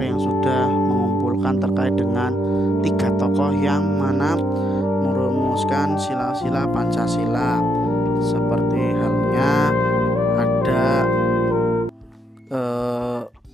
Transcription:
X:1
M:12/8
L:1/8
Q:3/8=40
K:Gm
V:1 name="Flugelhorn"
A2 z B6 B A G | [K:Bb] F2 A B2 c3 d c2 B |]
V:2 name="French horn section"
D8- D3 z | [K:Bb] z6 G3 F3 |]
V:3 name="Euphonium"
G,8- G,3 z | [K:Bb] D6 B,6 |]
V:4 name="Trombone"
G,3 G,2 A, B,2 C D E D | [K:Bb] F,3 G,8- G, |]
V:5 name="Tuba" clef=bass
G,,8- G,,3 z | [K:Bb] B,,,12 |]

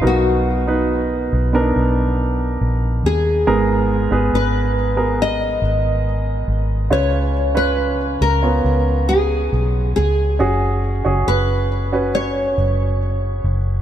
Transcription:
X:1
M:4/4
L:1/16
Q:1/4=70
K:F#
V:1 name="Nylon-string guitar"
F6 z8 G2- | G4 B4 d8 | c3 B3 A4 G4 G2- | G4 B4 c8 |]
V:2 name="Grand piano"
[B,DA]3 [B,DB]4 [B,=D^DA]8 z | [B,GA]3 [B,GB]4 [B,GA]8 z | [CEB]3 [CEB]4 [B,CE]8 z | [CFG]3 [CFG]4 [CFB]8 z |]
V:3 name="Grand piano" clef=bass
B,,6 z8 z2 | G,,6 z8 z2 | C,6 z8 z2 | z16 |]
V:4 name="Fingered electric bass" clef=bass
B,,,6 B,,,2 B,,,4 A,,,2 D,,2 | G,,,3 G,,, G,,,6 G,,,4 G,,,2 | C,,6 C,,2 C,,4 B,,,2 C,,2 | F,,,3 F,,, F,,,6 F,,,4 F,,,2 |]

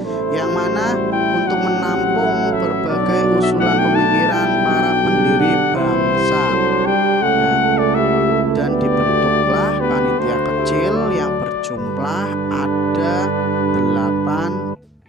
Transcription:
X:1
M:4/4
L:1/16
Q:1/4=82
K:G
V:1 name="Trumpet"
c6 g2 f6 e2 | d3 e f g a2 g6 f2 | c6 g2 f3 d e3 z | d6 B2 c4 d4 |
B16 |]
V:2 name="French horn"
A2 G2 F2 E2 F2 G2 A4 | F6 z2 E2 F2 G4 | E2 G2 A2 G2 A4 G2 A2 | B2 F2 G4 A2 G2 F2 z2 |
G,16 |]
V:3 name="Flugelhorn"
E2 F2 E4 D2 C2 E4 | D4 D4 E2 D2 D4 | E2 z2 D4 ^C4 E4 | G4 G4 F2 E2 D2 z2 |
D16 |]
V:4 name="Trombone" clef=bass
A,4 G,4 F,8 | F,4 A,4 G,4 G,2 D,2 | E,2 z2 F,2 G,2 A,8 | B,2 A,2 G,2 B,2 A,4 F,2 z2 |
D,16 |]
V:5 name="Tuba" clef=bass
A,,,8 A,,,8 | B,,,8 B,,,8 | C,,6 z2 ^C,,8 | D,,8 D,,6 z2 |
G,,16 |]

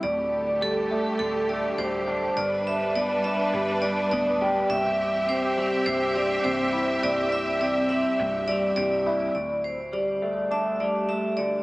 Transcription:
X:1
M:4/4
L:1/8
Q:1/4=103
K:Ddor
V:1 name="Vibraphone"
d2 A2 A d c2 | d e d e2 d d2 | e2 c2 c d c2 | d e d e2 d d2 |
d c d2 e d e d |]
V:2 name="String section"
[D,A,G]8 | [G,DB]8 | [CGe]8- | [CGe]8 |
z8 |]
V:3 name="Clean electric guitar" clef=bass
D,,2 G, A, D, A, G, D | G,,2 B, D G, D B, G | C,,2 C, G, G,, G, C, E | C,,2 C, G, G,, G, C, E |
D,,2 G, A, D G, A, D, |]
V:4 name="Picked electric bass" clef=bass
D,,,4 D,,,2 D,,,2 | G,,,4 G,,,2 D,,,2 | C,,,4 C,,,2 C,,,2 | C,,,4 C,,,2 C,,,2 |
D,,,8 |]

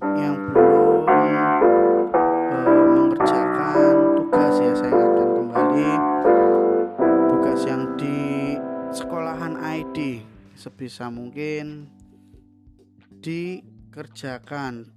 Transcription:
X:1
M:4/4
L:1/8
Q:"Swing" 1/4=91
K:C
V:1 name="Upright piano"
G,,2 [G,A,B,F] z D,,2 [G,A,B,F] z | E,,2 [G,DE] z B,,,2 [G,DE] z | [G,,B,]2 [G,A,B,F] z D,,2 [G,A,B,F] z | [C,G,B,E]8- |
[C,G,B,E]8 |]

